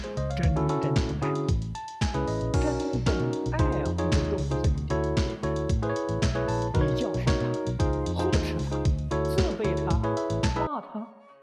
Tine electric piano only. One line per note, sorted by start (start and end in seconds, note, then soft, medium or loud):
0.04 0.17 G#4 medium
0.04 0.16 C5 medium
0.17 0.30 C5 medium
0.17 0.30 D#5 medium
0.30 0.55 C#5 medium
0.30 0.55 F5 medium
0.56 0.67 C#4 loud
0.56 0.67 E4 medium
0.56 0.67 F#4 medium
0.56 0.67 A4 loud
0.69 1.11 C#4 medium
0.69 1.11 E4 medium
0.69 1.11 F#4 medium
0.69 1.11 A4 loud
1.22 1.48 C#4 loud
1.22 1.48 E4 medium
1.22 1.48 F#4 medium
1.22 1.49 G#4 loud
1.75 1.99 A5 medium
2.01 2.26 G#5 medium
2.14 2.52 C#4 medium
2.14 2.54 E4 medium
2.14 2.54 G#4 medium
2.14 2.54 B4 loud
2.28 2.52 D#5 medium
2.54 2.95 C#4 medium
2.54 2.95 D#4 medium
2.54 2.95 F#4 medium
2.54 2.95 A#4 loud
3.06 3.48 C#4 medium
3.06 3.48 D#4 medium
3.06 3.48 F#4 medium
3.06 3.48 A#4 loud
3.59 3.90 D#4 medium
3.59 3.90 F4 medium
3.59 3.90 G#4 medium
3.59 3.90 C5 loud
3.98 4.40 D#4 medium
3.98 4.40 F4 medium
3.98 4.40 G#4 medium
3.98 4.40 C#5 loud
4.51 4.64 D#4 medium
4.51 4.64 F4 medium
4.51 4.64 G#4 medium
4.51 4.64 C5 medium
4.90 5.32 E4 loud
4.90 5.32 F#4 medium
4.90 5.32 A4 medium
4.90 5.32 C#5 loud
5.43 5.69 E4 medium
5.43 5.69 F#4 medium
5.43 5.70 A4 medium
5.43 5.70 C#5 loud
5.82 6.24 E4 loud
5.82 6.24 G#4 medium
5.82 6.24 B4 medium
5.82 5.89 C5 medium
5.89 6.27 C#5 loud
6.22 6.47 E5 medium
6.35 6.66 E4 loud
6.35 6.66 G#4 medium
6.35 6.66 B4 medium
6.35 6.66 C#5 loud
6.48 6.73 A5 medium
6.74 7.16 D#4 loud
6.74 7.16 F#4 medium
6.74 7.16 A#4 medium
6.74 6.81 B4 medium
6.81 7.19 C#5 loud
7.27 7.68 D#4 loud
7.27 7.69 F#4 medium
7.27 7.69 A#4 medium
7.27 7.69 C#5 loud
7.79 8.11 D#4 medium
7.79 8.11 F4 medium
7.79 8.11 G#4 medium
7.79 8.11 C5 loud
8.19 8.61 D#4 medium
8.19 8.61 F4 medium
8.19 8.61 G#4 medium
8.19 8.61 C5 loud
8.71 8.85 D#4 medium
8.71 8.85 F4 medium
8.71 8.85 G#4 medium
8.71 8.85 C5 medium
9.11 9.53 E4 medium
9.11 9.53 F#4 medium
9.11 9.53 A4 medium
9.11 9.53 C#5 loud
9.64 9.90 E4 medium
9.64 9.91 F#4 medium
9.64 9.91 A4 medium
9.64 9.91 C#5 loud
10.03 10.45 E4 loud
10.03 10.45 G#4 medium
10.03 10.45 B4 medium
10.03 10.45 C#5 loud
10.17 10.41 E5 medium
10.43 10.67 A5 medium
10.56 10.67 E4 loud
10.56 10.67 G#4 medium
10.56 10.67 B4 medium
10.56 10.67 E5 loud